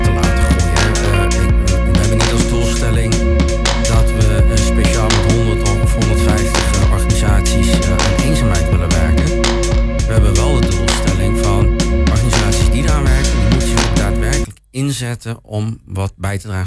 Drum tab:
CC |----------------|----------------|----------------|----------------|
HH |--x---x---x---x-|--x---x---x---x-|--x---x---x---x-|--x---x---x---x-|
CP |--------x--x----|--------x-------|--------x--x----|--------x-------|
SD |--o--o----------|-----o----o-----|--o--o----------|-----o----o-----|
BD |o-----o---------|o---------------|o----------o--o-|o---------------|

CC |----------------|----------------|----------------|----------------|
HH |--x---x---x---x-|--x---x---x---x-|--x---x---x---x-|--x---x---x---x-|
CP |--------x--x----|--------x-------|--------x--x----|--------x-------|
SD |--o--o----------|-----o----o-----|--o--o----------|-----o----o-----|
BD |o----------o--o-|o---------------|o----------o--o-|o---------------|

CC |----------------|x---------------|
HH |--x---x-x-x---x-|--x---x---x---x-|
CP |--------x--x----|--------x-------|
SD |--o--o----------|-----o----o-----|
BD |o-----o----o--o-|o---------------|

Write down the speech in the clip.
te laten groeien. Ik, we hebben niet als doelstelling dat we uh, speciaal met 100 of 150 uh, organisaties uh, aan eenzaamheid willen werken. We hebben wel de doelstelling van organisaties die eraan werken, die moeten zich ook daadwerkelijk inzetten om wat bij te dragen